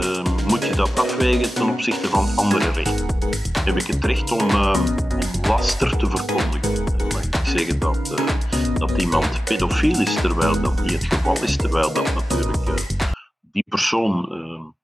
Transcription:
0.02 snare, open hi-hat, shaker
0.15 closed hi-hat, shaker
0.26 C#3 D#4 A#4 B4 F5, kick, snare, shaker
0.38 snare, closed hi-hat, shaker
0.49 snare, open hi-hat, shaker
0.62 C#3 D#4 A#4 B4 G#5, snare, closed hi-hat, shaker
0.73 kick, snare, shaker
0.85 snare, closed hi-hat, shaker
0.97 B2 C#4 A#4 B4 D#5, snare, open hi-hat, shaker
1.09 snare, closed hi-hat, shaker
1.20 kick, snare, shaker
1.33 B2 C#4 A#4 B4 D#5, snare, closed hi-hat, shaker
1.44 snare, open hi-hat, shaker
1.56 B2 C#4 A#4 B4 F#5, snare, closed hi-hat, shaker
1.91 C#4 A#4 B4 F#5, snare
2.04 snare
2.15 G#2 B3 G#4 A#4 F#5, kick, crash, shaker
2.27 closed hi-hat, shaker
2.38 open hi-hat, shaker
2.51 G#2 B3 G#4 A#4 G#5, finger snap, closed hi-hat, shaker
2.61 kick, clap, shaker
2.74 closed hi-hat, shaker
2.86 G#1 G#2 B3 G#4 A#4 F#5, open hi-hat, shaker
2.98 D#1, closed hi-hat, shaker
3.09 kick, shaker
3.22 G#2 B3 G#4 A#4 F#5, closed hi-hat, shaker
3.33 G#1, finger snap, open hi-hat, shaker
3.45 D#1, closed hi-hat, shaker
3.56 D#2, kick, clap, open hi-hat, shaker
3.69 C#3 B3 G#4 A#4 F#5, shaker
3.80 finger snap, open hi-hat, shaker
3.93 C#2, closed hi-hat, shaker
4.04 C#3 D#4 A#4 B4 F5, kick, shaker
4.16 closed hi-hat, shaker
4.27 open hi-hat, shaker
4.40 C#3 D#4 A#4 B4 G#5, finger snap, closed hi-hat, shaker
4.50 kick, clap, shaker
4.63 closed hi-hat, shaker
4.75 C#2 B2 C#4 A#4 B4 D#5, open hi-hat, shaker
4.87 G#1, closed hi-hat, shaker
4.98 B1, kick, shaker
5.11 F#1 B2 C#4 A#4 B4 D#5, closed hi-hat, shaker
5.22 finger snap, open hi-hat, shaker
5.34 F#1, closed hi-hat, shaker
5.45 kick, clap, shaker
5.58 B2 C#4 A#4 B4 D#5, closed hi-hat, shaker
5.69 finger snap, open hi-hat, shaker
5.81 B1, closed hi-hat, shaker
5.93 G#2 B3 G#4 A#4 F#5, kick, shaker
6.05 closed hi-hat, shaker
6.16 open hi-hat, shaker
6.29 G#2 B3 G#4 A#4 G#5, finger snap, closed hi-hat, shaker
6.39 kick, clap, shaker
6.52 closed hi-hat, shaker
6.64 G#1 G#2 B3 G#4 A#4 F#5, open hi-hat, shaker
6.76 D#1, closed hi-hat, shaker
6.87 kick, shaker
7.00 G#2 B3 G#4 A#4 F#5, closed hi-hat, shaker
7.11 G#1, finger snap, open hi-hat, shaker
7.23 D#1, closed hi-hat, shaker
7.34 D#2, kick, clap, open hi-hat, shaker
7.47 C#3 B3 G#4 A#4 F#5, shaker
7.58 finger snap, open hi-hat, shaker
7.70 C#2, closed hi-hat, shaker
7.82 C#3 D#4 A#4 B4 F5, kick, shaker
7.94 closed hi-hat, shaker
8.05 open hi-hat, shaker
8.18 C#3 D#4 A#4 B4 G#5, finger snap, closed hi-hat, shaker
8.28 kick, clap, shaker
8.41 closed hi-hat, shaker
8.53 C#2 B2 C#4 A#4 B4 D#5, open hi-hat, shaker
8.65 G#1, closed hi-hat, shaker
8.76 B1, kick, shaker
8.89 F#1 B2 C#4 A#4 B4 D#5, closed hi-hat, shaker
9.00 finger snap, open hi-hat, shaker
9.12 F#1 B2 C#4 A#4 B4 F#5, closed hi-hat, shaker
9.23 B1, kick, clap, shaker
9.36 closed hi-hat, shaker
9.47 C#4 A#4 B4 F#5, finger snap, open hi-hat, shaker
9.59 F#1, closed hi-hat, shaker
9.71 G#2 B3 G#4 A#4 F#5, kick, ride, shaker
9.83 closed hi-hat, shaker
9.94 open hi-hat, shaker
10.07 G#2 B3 G#4 A#4 G#5, finger snap, closed hi-hat, shaker
10.17 kick, clap, ride, shaker
10.30 closed hi-hat, shaker
10.42 G#1 G#2 B3 G#4 A#4 F#5, open hi-hat, shaker
10.54 D#1, closed hi-hat, shaker
10.65 kick, ride, shaker
10.78 G#2 B3 G#4 A#4 F#5, closed hi-hat, shaker
10.89 G#1, finger snap, open hi-hat, shaker
11.01 D#1, closed hi-hat, shaker
11.12 D#2, kick, clap, open hi-hat, ride, shaker
11.25 C#3 B3 G#4 A#4 F#5, shaker
11.36 finger snap, open hi-hat, shaker
11.48 C#2, closed hi-hat, shaker
11.60 C#3 D#4 A#4 B4 F5, kick, ride, shaker
11.72 closed hi-hat, shaker
11.83 open hi-hat, shaker
11.96 C#3 D#4 A#4 B4 G#5, finger snap, closed hi-hat, shaker
12.06 kick, clap, ride, shaker
12.19 closed hi-hat, shaker
12.31 C#2 B2 C#4 A#4 B4 D#5, open hi-hat, shaker
12.43 G#1, closed hi-hat, shaker
12.54 B1, kick, ride, shaker
12.66 F#1 B2 C#4 A#4 B4 D#5, closed hi-hat, shaker
12.78 finger snap, open hi-hat, shaker
12.90 F#1, closed hi-hat, shaker
13.01 kick, clap, ride, shaker

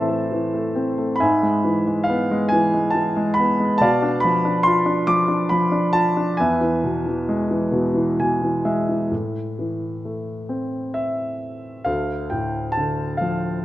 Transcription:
Already playing: A2 E3 A3 C4 C5 E5 A5 C6
0.09 A3
0.32 E3
0.54 A3
0.75 C4
0.98 A3
1.16 B5
1.20 G#2 E5 G#5
1.43 G#3
1.65 E3
1.87 G#3
2.04 F5
2.10 B3
2.31 G#3
2.49 E3 G#5
2.74 G#3
2.90 A5
2.95 E3
3.17 G#3
3.34 B5
3.39 B3
3.60 G#3
3.78 B2 D5 A5
3.82 F5
4.02 D4
4.20 B5
4.25 F3
4.45 D4
4.63 F4 C6
4.86 D4
5.07 F3 D6
5.28 D4
5.49 F3 B5
5.72 D4
5.93 F4 A5
6.17 D4
6.37 E2 B4 E5 G#5
6.61 E3
6.84 B2
7.06 E3
7.29 G#3
7.51 E3
7.72 B2
7.94 E3
8.19 B2 G#5
8.42 E3
8.65 G#3 E5
8.89 E3
9.11 A2
9.59 E3
10.05 A3
10.49 C4
10.94 E5
11.85 D2 A4 F5
12.30 A2 G5
12.72 A5
12.77 D3
13.17 F3 F5

